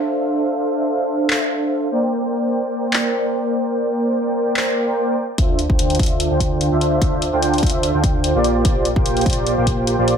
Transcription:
Already playing: D4 A4 C5 E5 F5
1.30 clap
1.91 A#3 A#4 C5 D5 G5
2.93 clap
4.57 clap
5.38 D2 D3 D4 F4 C5 E5, kick, closed hi-hat
5.59 closed hi-hat
5.70 D2 D3 D4 F4 C5 G5, kick
5.79 closed hi-hat
5.90 closed hi-hat
5.95 closed hi-hat
5.99 D2 E5, kick, closed hi-hat
6.03 closed hi-hat
6.06 closed hi-hat
6.20 closed hi-hat
6.31 D2 D3 D4 F4 C5 G5
6.40 kick, closed hi-hat
6.61 closed hi-hat
6.72 D2 D3 D4 F4 C5 E5
6.81 closed hi-hat
7.01 D2 D3 D4 F4 C5, kick, closed hi-hat
7.22 closed hi-hat
7.33 D2 D3 D4 F4 C5 G5
7.42 closed hi-hat
7.54 closed hi-hat
7.58 closed hi-hat
7.63 D2 D4 F4 C5 E5, kick, closed hi-hat
7.67 closed hi-hat
7.70 closed hi-hat
7.83 closed hi-hat
7.94 D2 D3 D4 F4 C5 G5
8.04 kick, closed hi-hat
8.24 closed hi-hat
8.35 A#1 A#3 F4 G4 C5 D5
8.44 closed hi-hat
8.65 A#1 A#3 F4 G4 C5 D5, kick, closed hi-hat
8.85 closed hi-hat
8.96 A#1 A#3 F4 G4 C5 G5, kick
9.06 closed hi-hat
9.17 closed hi-hat
9.21 closed hi-hat
9.26 A#1 A#3 F4 G4 C5 D5, kick, closed hi-hat
9.30 closed hi-hat
9.33 closed hi-hat
9.47 closed hi-hat
9.57 A#1 A#3 F4 G4 C5 G5
9.67 kick, closed hi-hat
9.87 closed hi-hat
9.98 A#1 A#3 F4 G4 C5 D5
10.08 closed hi-hat

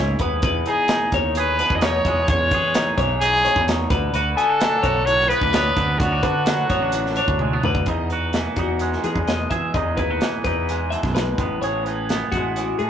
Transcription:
Already playing: C#2 G#2 E3 G#4 C#5
0.00 E4
0.19 D#2 B3 B4, kick, closed hi-hat
0.42 E2 B4, kick, closed hi-hat
0.66 D#4 G#4, closed hi-hat
0.88 D#4, snare, closed hi-hat
1.12 D#2 C#5, kick, closed hi-hat
1.35 G#4 B4, closed hi-hat
1.59 B2 B4, closed hi-hat
1.70 E2, kick
1.75 D#5
1.81 D#4 C#5, snare, closed hi-hat
2.05 E2 G#3 D#5, kick, closed hi-hat
2.28 E2 C#5, kick, closed hi-hat
2.51 E3 G#4 B4, kick, closed hi-hat
2.74 D#4, snare, closed hi-hat
2.98 B1 E3 C#5, kick, closed hi-hat
3.21 D#4 G#4, closed hi-hat
3.45 B2 C#5, closed hi-hat
3.55 E2, kick
3.68 D#4, snare, closed hi-hat
3.90 D2 D3 B4, kick, closed hi-hat
4.13 D2 F#4 B4, closed hi-hat
4.37 B3 A4 G#5, closed hi-hat
4.49 D4
4.61 F#3, snare, closed hi-hat
4.83 B1 F#4 C#5, kick, closed hi-hat
5.06 A2 C#5, closed hi-hat
5.20 snare
5.29 B3 B4, closed hi-hat
5.41 D2 D4, kick
5.53 B3 C#5, snare, closed hi-hat
5.76 D2 D3 D5, kick, closed hi-hat
5.99 D2 B3 F#4 C#5, kick, closed hi-hat
6.12 D4
6.23 D3 D4 B4, kick, closed hi-hat
6.46 F#3, snare, closed hi-hat
6.70 A1 B3 C#5, kick, closed hi-hat
6.82 D4
6.92 A2, closed hi-hat
7.06 snare
7.16 D4 C#5, closed hi-hat
7.28 D2, kick
7.39 G#3, high tom
7.53 B3
7.63 D2 D3 B4, mid tom
7.75 kick
7.86 E2 D#4 D#5, kick, closed hi-hat
8.10 F#4 B4, closed hi-hat
8.33 E3, snare, closed hi-hat
8.56 E2 D#4 F#4, kick, closed hi-hat
8.79 G#3, closed hi-hat
8.92 snare
9.04 B2 E3 G#4, closed hi-hat
9.16 E2, kick
9.27 D#5, snare, closed hi-hat
9.50 E3 G#4 E5, kick, closed hi-hat
9.74 E2 D#4 D#5, kick, closed hi-hat
9.97 D#2 E4 B4, kick, closed hi-hat
10.10 F#4
10.21 E3, snare, closed hi-hat
10.44 E2 D#4 B4, kick, closed hi-hat
10.69 G#3, closed hi-hat
10.90 B2 E5, closed hi-hat
11.03 B1, kick, snare
11.15 B4, snare, closed hi-hat
11.38 A1 A2 B3, kick, closed hi-hat
11.62 A1 G#4 C#5, closed hi-hat
11.84 E3 B4, closed hi-hat
12.09 B3, snare, closed hi-hat
12.32 A1 G#3 F#4, kick, closed hi-hat
12.56 E3, closed hi-hat
12.79 A2 G#4, closed hi-hat

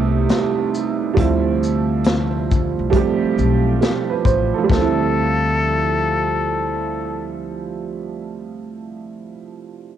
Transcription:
Already playing: C2 C3 G3 A3 B3 D#4 E4
0.29 snare, closed hi-hat
0.75 shaker
1.14 F3 G3 A3, kick
1.18 D2 C4 E4, closed hi-hat
1.63 shaker
2.04 snare, closed hi-hat
2.51 kick, shaker
2.79 C2
2.90 F3 G3 A3, kick, closed hi-hat
2.94 C4 G4
3.23 muted upright bass stroke
3.38 B1, shaker
3.81 G4, snare, closed hi-hat
4.09 B4
4.25 A1 C5, kick, shaker
4.54 F3 A4
4.64 G3
4.69 D2 A3 A4, kick, snare
4.75 C4
4.80 E4

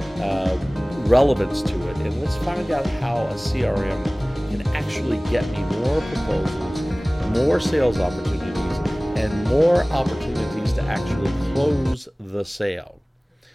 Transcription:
Already playing: G#1 D#4 F4 C#5
0.00 D#3, snare, closed hi-hat
0.16 G#1 F3, closed hi-hat
0.31 C#4 D#4 F4 D#5, closed hi-hat
0.46 C#2 C#4, kick, snare, closed hi-hat
0.60 C#2 C#3, closed hi-hat, mid tom
0.75 C#2 D#3 D#4 G#4 C5, closed hi-hat
0.91 F3, closed hi-hat
1.05 G#1 C3, kick, closed hi-hat
1.21 D#3, closed hi-hat, mid tom
1.36 G#1 G#3 D#4 G#4 C5, closed hi-hat
1.50 D#4, closed hi-hat
1.66 G#1 D#4, kick, snare, closed hi-hat
1.81 C3 D#4 G#4 A#4, closed hi-hat
1.95 D#2 D#3, closed hi-hat
2.11 G#3, closed hi-hat
2.26 G#1 C3 D#4 G#4 C5, kick, closed hi-hat
2.41 D#3, snare, closed hi-hat
2.55 G#1 G#3, closed hi-hat
2.70 D#4 G#4 D#5, closed hi-hat
2.85 G#1 D#4, kick, snare, closed hi-hat
3.00 G#1 C3, closed hi-hat
3.15 G#1 D#3 D#4 G#4 C5, closed hi-hat
3.31 G#3, closed hi-hat
3.45 G#2 C3, kick, closed hi-hat
3.60 D#3, closed hi-hat, mid tom
3.75 G#1 G#3 D#4 G#4 C5, closed hi-hat
3.90 D#4, closed hi-hat
4.05 G#1 D#4, kick, snare, closed hi-hat
4.20 C3 D#4 G#4 A#4, closed hi-hat
4.35 G#1 D#3, closed hi-hat
4.50 G#3, closed hi-hat
4.65 G#2 C3 D#4 G#4 C5, kick, closed hi-hat, swell
4.80 D#3, snare, closed hi-hat
4.95 D#2 G#3, closed hi-hat
5.11 D#4 G#4 D#5, closed hi-hat
5.25 G#1 D#4, kick, snare, closed hi-hat
5.40 G#1 C3, snare, closed hi-hat, mid tom
5.55 G#1 D#3 D#4 F#4 A#4, closed hi-hat
5.70 G#3, snare, closed hi-hat
5.84 D#1 D#3 D#4 F#4 A#4, kick, closed hi-hat, crash, tambourine
6.01 F#3 A#3
6.15 D#1 A#3 D#4 F#4 A#4, closed hi-hat, mid tom, tambourine
6.30 D#3 D#4, mid tom, tambourine
6.45 D#1 D#3 F#3, snare, closed hi-hat, tambourine
6.61 A#3 D#4 F#4 G#4, tambourine
6.75 A#1 D#3, closed hi-hat, tambourine
6.91 F#3 A#3, kick, tambourine
7.05 D#1 D#3 D#4 F#4 A#4, kick, closed hi-hat, tambourine
7.20 F#3, snare, mid tom
7.35 D#1 D#3 A#3, closed hi-hat, tambourine
7.50 D#3 D#4 F#4 C5, tambourine
7.65 D#1 F#3, snare, closed hi-hat, tambourine
7.80 D#1 A#3 D#4
7.95 D#1 D#3 A#3 D#4 F#4 A#4, kick, closed hi-hat, tambourine
8.10 F#3, tambourine
8.25 D#2 D#3 G#4, kick, closed hi-hat, tambourine
8.40 F#3 A#3
8.55 D#1 A#3 D#4 F#4 A#4, closed hi-hat, mid tom, tambourine
8.70 D#3 D#4, mid tom, tambourine
8.85 D#1 D#3 F#3, snare, closed hi-hat, tambourine
9.00 A#3 D#4 F#4 G#4, tambourine
9.15 D#1 D#3, kick, closed hi-hat, tambourine
9.30 F#3 A#3, tambourine
9.45 D#2 D#3 D#4 F#4 A#4, kick, closed hi-hat, tambourine
9.60 F#3, snare, tambourine
9.75 A#1 D#3 A#3, kick, closed hi-hat, tambourine
9.90 D#3 D#4 F#4 C5, tambourine
10.05 D#1 F#3, snare, closed hi-hat, tambourine
10.20 D#1 A#3 D#4, tambourine
10.35 D#1 D#3 A#3 C#4 A#4 C5, closed hi-hat, tambourine
10.50 F#3, tambourine
10.65 A#1 A#2 C3 A#3 C#4 F4 A#4, kick, closed hi-hat, tambourine
10.80 C#3 F3
10.95 A#1 F3 C#4 A#4 C5, closed hi-hat, mid tom, tambourine
11.10 C3 A#3, mid tom, tambourine
11.25 A#1 A#2 C#3, snare, closed hi-hat, tambourine
11.40 F3 C#4 A#4 C5, tambourine
11.55 F2 A#2 C3, closed hi-hat, tambourine
11.70 C#3 F3, kick, tambourine
11.85 A#1 A#2 C3 C#4 A#4 C5, kick, closed hi-hat, tambourine

